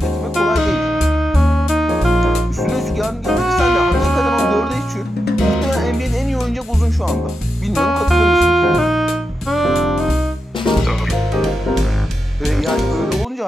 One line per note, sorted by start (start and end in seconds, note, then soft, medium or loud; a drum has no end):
0.00 0.64 D#2 medium
0.00 0.94 D#3 medium
0.00 0.95 G#3 medium
0.00 0.94 C#4 medium
0.00 0.94 F#4 medium
0.00 0.95 C5 medium
0.00 open hi-hat soft
0.34 0.59 F4 loud
0.34 closed hi-hat medium
0.55 1.37 D#4 loud
0.55 kick medium
0.55 crash medium
0.67 0.98 A#1 medium
1.01 1.32 D2 medium
1.01 cross-stick medium
1.01 closed hi-hat medium
1.34 1.98 D#2 medium
1.34 1.68 C#4 medium
1.34 open hi-hat soft
1.68 2.00 D#4 medium
1.68 closed hi-hat medium
1.88 2.21 F3 medium
1.88 2.21 A#3 medium
1.88 2.21 D#4 medium
1.88 2.21 G#4 medium
1.88 2.21 C#5 medium
1.88 open hi-hat soft
2.01 2.52 A#1 medium
2.01 2.55 F4 medium
2.01 open hi-hat soft
2.24 2.35 F3 medium
2.24 2.35 A#3 medium
2.24 2.35 D#4 medium
2.24 2.35 G#4 medium
2.24 2.35 C#5 medium
2.35 cross-stick medium
2.35 closed hi-hat medium
2.56 2.67 A#2 medium
2.56 3.00 D#3 medium
2.56 3.01 G#3 medium
2.56 3.01 C#4 medium
2.56 3.01 F#4 medium
2.56 3.01 C5 medium
2.68 3.33 F#1 medium
2.68 open hi-hat soft
2.90 kick medium
3.03 closed hi-hat medium
3.24 3.36 G#3 medium
3.24 3.36 C#4 medium
3.24 3.39 D#4 medium
3.24 3.36 F#4 medium
3.24 3.36 C5 medium
3.24 3.36 F5 medium
3.24 open hi-hat soft
3.35 3.87 A#1 medium
3.35 3.61 F#4 loud
3.35 open hi-hat soft
3.58 3.93 F4 loud
3.58 kick medium
3.58 crash medium
3.91 4.02 C#2 medium
3.91 4.03 D#3 medium
3.91 4.03 G#3 medium
3.91 4.03 C#4 medium
3.91 5.24 C#4 medium
3.91 4.03 F#4 medium
3.91 4.04 C5 medium
3.91 kick medium
3.91 open hi-hat soft
4.02 4.67 D#2 medium
4.02 open hi-hat soft
4.38 4.57 F#3 medium
4.38 4.57 C4 medium
4.38 4.57 F4 medium
4.38 4.58 A#4 medium
4.38 4.58 D#5 medium
4.38 closed hi-hat medium
4.71 5.35 A#1 medium
4.71 open hi-hat soft
5.05 high tom soft
5.16 high tom medium
5.27 high tom medium
5.38 6.02 D#2 medium
5.38 5.59 F#3 medium
5.38 5.59 C4 medium
5.38 5.59 F4 medium
5.38 5.59 A#4 medium
5.38 5.59 D#5 medium
5.38 kick medium
5.38 crash medium
5.61 snare soft
5.72 5.93 F3 medium
5.72 5.93 A#3 medium
5.72 5.93 D#4 medium
5.72 5.93 G#4 medium
5.72 5.93 A#4 medium
5.72 closed hi-hat medium
5.93 open hi-hat soft
6.06 6.57 A#1 medium
6.06 open hi-hat soft
6.40 cross-stick medium
6.40 closed hi-hat medium
6.61 muted upright bass stroke soft
6.61 open hi-hat soft
6.73 7.37 D#2 medium
6.73 open hi-hat soft
6.95 kick soft
7.07 7.26 D#3 medium
7.07 7.26 G#3 medium
7.07 7.26 C#4 medium
7.07 7.27 F#4 soft
7.07 7.27 C5 medium
7.07 closed hi-hat medium
7.28 open hi-hat soft
7.41 7.72 A#1 medium
7.41 open hi-hat medium
7.74 8.05 E2 medium
7.74 8.07 C#4 medium
7.74 cross-stick medium
7.74 closed hi-hat medium
7.96 open hi-hat soft
8.07 8.39 D#2 medium
8.07 8.80 F4 loud
8.07 open hi-hat soft
8.41 8.72 E2 medium
8.41 closed hi-hat medium
8.62 8.73 D#3 medium
8.62 8.73 G#3 medium
8.62 8.74 C#4 medium
8.62 8.74 F#4 medium
8.62 8.74 C5 medium
8.74 9.25 A#1 medium
8.74 open hi-hat soft
8.78 9.31 D#4 loud
9.08 cross-stick medium
9.08 closed hi-hat medium
9.29 9.41 E1 medium
9.41 10.06 F1 medium
9.41 open hi-hat soft
9.46 10.02 D4 medium
9.64 10.07 D3 medium
9.64 10.07 G3 medium
9.64 10.07 C4 medium
9.64 10.07 F4 medium
9.64 10.07 A4 medium
9.75 closed hi-hat medium
9.97 10.32 D#4 medium
9.97 open hi-hat soft
10.08 10.72 C2 medium
10.08 open hi-hat medium
10.55 snare medium
10.65 10.76 D#3 medium
10.65 10.76 G#3 medium
10.65 10.76 C#4 medium
10.65 10.76 G4 medium
10.65 10.76 A#4 medium
10.65 snare medium
10.76 11.08 A#1 medium
10.76 kick medium
10.76 crash medium
10.98 ride soft
11.09 11.42 G#1 medium
11.09 11.32 F4 medium
11.09 11.31 A#4 medium
11.09 11.32 C5 medium
11.09 11.32 F5 medium
11.09 hi-hat pedal medium
11.09 ride medium
11.32 11.43 D#3 medium
11.32 11.43 G#3 medium
11.32 11.43 C#4 medium
11.32 11.44 D#4 medium
11.32 11.43 G4 medium
11.32 11.44 A#4 medium
11.32 11.44 C5 medium
11.32 11.44 D#5 medium
11.32 ride soft
11.42 11.75 G1 medium
11.42 11.65 F4 medium
11.42 11.65 A#4 medium
11.42 11.65 C5 medium
11.42 11.65 F5 medium
11.42 ride medium
11.66 11.76 G3 medium
11.66 11.77 C4 medium
11.66 11.77 F4 medium
11.66 11.77 A#4 medium
11.76 12.09 G#1 medium
11.76 hi-hat pedal medium
11.76 ride medium
12.10 12.43 F1 medium
12.10 ride medium
12.44 12.64 G1 medium
12.44 hi-hat pedal soft
12.44 ride medium
12.65 12.98 G3 medium
12.65 12.98 C4 medium
12.65 12.98 F4 medium
12.65 12.98 A#4 medium
12.65 muted upright bass stroke soft
12.65 snare medium
12.65 ride soft
12.78 12.97 G#1 medium
12.78 ride medium
12.99 13.10 D#3 medium
12.99 13.10 G#3 medium
12.99 13.10 C#4 medium
12.99 13.10 G4 medium
12.99 muted upright bass stroke soft
13.11 13.25 C2 medium
13.11 hi-hat pedal medium
13.11 ride medium